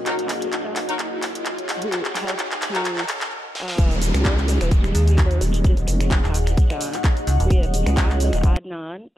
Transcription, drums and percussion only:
0.06 clap medium
0.06 closed hi-hat medium
0.19 closed hi-hat soft
0.29 clap medium
0.29 open hi-hat loud
0.42 closed hi-hat medium
0.53 clap medium
0.53 closed hi-hat medium
0.76 clap medium
0.76 open hi-hat loud
0.89 closed hi-hat soft
0.99 clap medium
0.99 closed hi-hat medium
1.23 clap medium
1.23 open hi-hat loud
1.35 closed hi-hat medium
1.46 clap medium
1.46 closed hi-hat medium
1.58 closed hi-hat soft
1.69 clap medium
1.69 open hi-hat medium
1.82 closed hi-hat soft
1.92 clap medium
1.92 closed hi-hat medium
2.05 clap medium
2.05 closed hi-hat soft
2.15 clap medium
2.15 open hi-hat loud
2.28 clap medium
2.28 closed hi-hat medium
2.39 clap medium
2.39 closed hi-hat medium
2.52 clap medium
2.52 closed hi-hat soft
2.62 clap loud
2.62 open hi-hat medium
2.75 clap medium
2.75 closed hi-hat soft
2.85 clap loud
2.85 closed hi-hat medium
2.98 clap medium
3.09 clap loud
3.09 open hi-hat loud
3.21 clap medium
3.21 closed hi-hat soft
3.55 snare medium
3.68 snare medium
3.78 kick loud
3.78 closed hi-hat medium
3.78 cabasa soft
3.91 closed hi-hat soft
3.91 cabasa soft
4.02 open hi-hat loud
4.02 cabasa medium
4.14 finger snap medium
4.14 closed hi-hat medium
4.14 cabasa soft
4.25 kick loud
4.25 clap loud
4.25 closed hi-hat medium
4.25 cabasa soft
4.38 clap soft
4.38 cabasa soft
4.48 open hi-hat medium
4.48 cabasa medium
4.61 finger snap medium
4.61 closed hi-hat medium
4.61 cabasa soft
4.71 kick loud
4.71 closed hi-hat medium
4.71 cabasa soft
4.84 finger snap medium
4.84 cabasa soft
4.95 open hi-hat loud
4.95 cabasa medium
5.08 closed hi-hat medium
5.08 cabasa soft
5.18 kick loud
5.18 clap loud
5.18 closed hi-hat medium
5.18 cabasa soft
5.31 closed hi-hat soft
5.31 cabasa soft
5.41 open hi-hat medium
5.41 cabasa medium
5.54 closed hi-hat medium
5.54 cabasa soft
5.64 kick loud
5.64 closed hi-hat medium
5.64 cabasa soft
5.77 closed hi-hat soft
5.77 cabasa soft
5.88 open hi-hat loud
5.88 cabasa medium
6.01 finger snap medium
6.01 closed hi-hat medium
6.01 cabasa soft
6.11 kick loud
6.11 clap loud
6.11 closed hi-hat medium
6.11 cabasa soft
6.24 clap soft
6.24 cabasa soft
6.34 open hi-hat loud
6.34 cabasa medium
6.47 finger snap medium
6.47 closed hi-hat medium
6.47 cabasa soft
6.57 kick loud
6.57 closed hi-hat medium
6.57 cabasa soft
6.70 finger snap medium
6.70 cabasa soft
6.81 open hi-hat loud
6.81 cabasa medium
6.94 clap soft
6.94 closed hi-hat medium
6.94 cabasa soft
7.04 kick loud
7.04 clap loud
7.04 closed hi-hat medium
7.04 cabasa soft
7.17 closed hi-hat soft
7.17 cabasa soft
7.27 open hi-hat medium
7.27 cabasa medium
7.40 closed hi-hat medium
7.40 cabasa soft
7.50 kick loud
7.50 closed hi-hat medium
7.50 cabasa soft
7.63 closed hi-hat soft
7.63 cabasa soft
7.74 open hi-hat loud
7.74 cabasa medium
7.86 finger snap medium
7.86 closed hi-hat medium
7.86 cabasa soft
7.97 kick loud
7.97 clap loud
7.97 closed hi-hat medium
7.97 cabasa soft
8.10 clap soft
8.10 cabasa soft
8.20 open hi-hat loud
8.20 cabasa medium
8.33 finger snap medium
8.33 closed hi-hat medium
8.33 cabasa soft
8.43 kick loud
8.43 closed hi-hat medium
8.43 cabasa soft

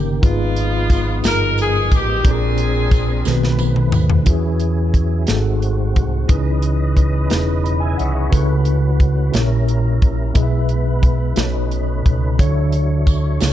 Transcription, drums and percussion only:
0.23 kick loud
0.23 closed hi-hat medium
0.56 closed hi-hat medium
0.90 kick medium
0.90 closed hi-hat soft
0.90 tambourine soft
1.24 snare medium
1.24 closed hi-hat medium
1.24 tambourine medium
1.58 closed hi-hat soft
1.58 tambourine soft
1.92 kick medium
1.92 closed hi-hat soft
1.92 tambourine soft
2.25 kick loud
2.25 closed hi-hat medium
2.58 closed hi-hat medium
2.91 kick medium
2.91 closed hi-hat soft
2.91 tambourine soft
3.25 snare soft
3.25 tambourine medium
3.43 snare soft
3.59 high tom medium
3.59 tambourine soft
3.76 mid tom medium
3.92 mid tom medium
3.92 tambourine soft
4.10 floor tom medium
4.26 kick loud
4.26 closed hi-hat medium
4.60 closed hi-hat soft
4.94 kick medium
4.94 closed hi-hat soft
5.27 snare medium
5.27 closed hi-hat medium
5.62 closed hi-hat soft
5.96 kick medium
5.96 closed hi-hat soft
6.29 kick loud
6.29 closed hi-hat medium
6.62 closed hi-hat medium
6.97 kick medium
6.97 closed hi-hat soft
7.30 snare medium
7.30 closed hi-hat medium
7.66 closed hi-hat soft
7.99 closed hi-hat soft
8.33 kick medium
8.33 closed hi-hat medium
8.65 closed hi-hat soft
9.00 kick medium
9.00 closed hi-hat soft
9.34 snare medium
9.34 closed hi-hat medium
9.68 closed hi-hat soft
10.02 kick medium
10.02 closed hi-hat soft
10.35 kick loud
10.35 closed hi-hat medium
10.69 closed hi-hat medium
11.03 kick medium
11.03 closed hi-hat soft
11.36 snare medium
11.36 closed hi-hat medium
11.71 closed hi-hat soft
12.06 kick medium
12.06 closed hi-hat soft
12.39 kick loud
12.39 closed hi-hat medium
12.72 closed hi-hat soft
13.07 kick medium
13.07 closed hi-hat soft
13.07 tambourine soft
13.41 snare medium
13.41 closed hi-hat medium
13.41 tambourine medium

